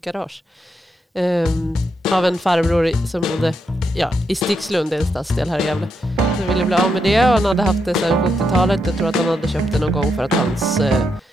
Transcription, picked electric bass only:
1.45 1.67 A#1 medium
1.75 1.86 A#1 medium
2.63 2.74 F2 medium
2.94 3.04 A#2 loud
3.38 3.49 A#2 medium
3.68 3.82 B1 medium
3.82 4.04 A#1 loud
4.12 4.23 A#1 medium
5.00 5.11 F2 loud
5.30 5.41 A#2 loud
5.59 muted picked electric bass stroke soft
5.73 5.84 G#2 medium
6.03 6.14 B1 medium
6.18 6.40 A#1 loud
6.62 muted picked electric bass stroke soft
7.07 7.29 D2 medium
8.11 8.22 D2 medium
8.25 8.36 C2 medium
8.41 8.51 B1 medium
8.55 8.77 A#1 loud
8.99 muted picked electric bass stroke soft
9.44 9.66 D2 medium
9.74 9.95 A#1 medium
10.32 muted picked electric bass stroke medium
10.47 10.58 A#1 medium
10.76 10.87 A1 medium
10.92 11.13 G#1 loud

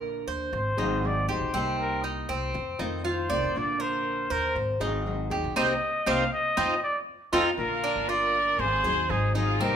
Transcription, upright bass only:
0.00 0.24 A#1 loud
0.27 0.51 D#2 medium
0.53 0.77 G#1 loud
0.78 1.26 G#1 loud
1.28 1.40 D#2 loud
1.41 1.53 A#1 loud
1.54 2.26 C2 medium
2.29 2.53 C2 medium
2.54 2.78 F2 loud
2.80 3.27 F2 loud
3.30 3.42 C2 loud
3.43 3.55 F2 loud
3.56 4.27 A#1 medium
4.31 4.55 D#2 medium
4.55 4.80 G#1 loud
4.81 5.29 G#1 loud
5.31 5.43 D#2 loud
5.44 5.56 A#1 loud
5.56 5.75 C2 medium
6.07 6.26 C2 loud
6.57 6.76 F2 medium
7.33 7.52 F2 medium
7.58 7.94 A#1 medium
7.96 8.56 G1 medium
8.59 8.83 G#1 loud
8.84 9.08 D#2 loud
9.10 9.58 G#1 loud
9.61 9.75 C2 loud

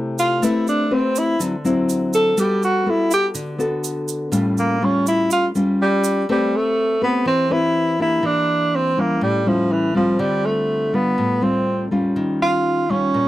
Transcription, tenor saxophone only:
0.19 0.46 F4 loud
0.44 0.68 E4 medium
0.69 0.95 D4 medium
0.93 1.20 C4 medium
1.18 1.41 E4 medium
2.15 2.41 A4 loud
2.39 2.63 G4 medium
2.64 2.91 F#4 medium
2.90 3.13 E4 medium
3.13 3.27 G4 loud
4.59 4.86 A#3 medium
4.84 5.07 C#4 medium
5.08 5.30 E4 loud
5.32 5.46 F4 medium
5.82 6.26 G3 loud
6.31 6.58 G3 medium
6.56 7.03 A3 medium
7.03 7.25 B3 medium
7.27 7.53 C4 loud
7.52 8.00 E4 loud
8.01 8.27 E4 loud
8.26 8.77 D4 loud
8.76 9.01 C4 medium
9.00 9.22 A#3 medium
9.23 9.49 G3 medium
9.48 9.74 F3 medium
9.72 9.96 E3 medium
9.96 10.21 F3 medium
10.20 10.47 G3 medium
10.45 10.96 A3 medium
10.95 11.44 B3 medium
11.43 11.92 C4 medium
12.42 12.92 F4 loud
12.90 13.28 C#4 loud

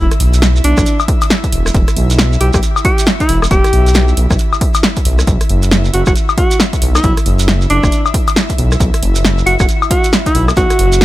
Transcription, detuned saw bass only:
0.20 0.60 B1 loud
0.64 0.74 B1 medium
0.78 0.84 B1 medium
1.52 1.70 E1 loud
1.74 1.84 E1 loud
1.96 2.37 B1 loud
2.41 2.50 B1 loud
2.54 2.60 B1 loud
3.29 3.46 E1 loud
3.51 3.61 E1 loud
3.73 4.13 B1 loud
4.17 4.27 B1 loud
4.31 4.37 B1 medium
5.05 5.23 B1 loud
5.27 5.37 B1 loud
5.50 5.90 F#1 loud
5.94 6.03 F#1 medium
6.07 6.13 F#1 medium
6.82 6.99 B1 loud
7.04 7.14 B1 loud
7.26 7.66 F#1 loud
7.70 7.80 F#1 loud
7.83 7.90 F#1 medium
8.58 8.76 B1 loud
8.80 8.90 B1 loud
9.02 9.43 F#1 loud
9.46 9.56 F#1 loud
9.60 9.66 F#1 medium
10.35 10.52 B1 loud
10.57 10.67 B1 loud
10.79 11.05 F#1 loud

